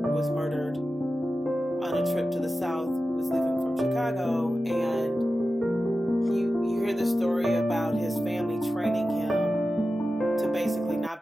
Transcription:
\new Staff \with { instrumentName = "Grand piano" } { \time 4/4 \key d \minor \tempo 4 = 65 << { d''4. c''8 d''4. e''8 | d''4 c''4 bes'4 r4 | d''4. e''8 d''4 c''4 | } \\ { d16 f'16 c'16 f'16 c'16 f'16 c'16 f'16 f16 f'16 c'16 f'16 c'16 f'16 c'16 f'16 | c16 g'16 bes16 g'16 f'16 g'16 bes16 g'16 f16 g'16 bes16 g'16 f'16 g'16 bes16 g'16 | bes,16 d'16 a16 d'16 f'16 d'16 a16 d'16 f16 d'16 a16 d'16 f'16 d'16 a16 d'16 | } >> }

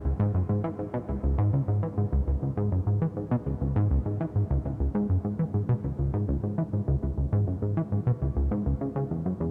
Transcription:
\new Staff \with { instrumentName = "Analog synth bass" } { \clef bass \time 4/4 \key cis \minor \tempo 4 = 101 cis,16 gis,16 fis,16 gis,16 e16 gis,16 b,16 cis,16 cis,16 gis,16 cis,16 gis,16 e16 gis,16 cis,16 cis,16 | cis,16 gis,16 fis,16 gis,16 e16 gis,16 b,16 cis,16 cis,16 gis,16 cis,16 gis,16 e16 gis,16 cis,16 cis,16 | cis,16 gis,16 fis,16 gis,16 e16 gis,16 b,16 cis,16 cis,16 gis,16 cis,16 gis,16 e16 gis,16 cis,16 cis,16 | cis,16 gis,16 fis,16 gis,16 e16 gis,16 b,16 cis,16 cis,16 gis,16 cis,16 cis16 cis16 e,16 fis,16 e,16 | }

